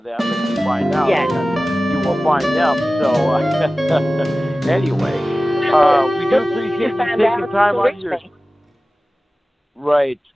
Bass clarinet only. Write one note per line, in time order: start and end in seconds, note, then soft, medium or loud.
0.56 0.96 G2 medium
0.94 1.20 F2 medium
1.18 1.33 E2 medium
1.32 1.55 D2 medium
1.56 2.38 F2 medium
2.42 2.82 F2 medium
2.80 3.18 G#2 medium
3.17 3.42 F2 medium
3.40 3.52 G#2 medium
3.52 3.63 G#2 medium
3.76 4.83 F2 medium
4.99 7.96 A#2 medium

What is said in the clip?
them if you find out? Yes. You will find them. So anyway, uh, we do appreciate you taking time out of your. Right.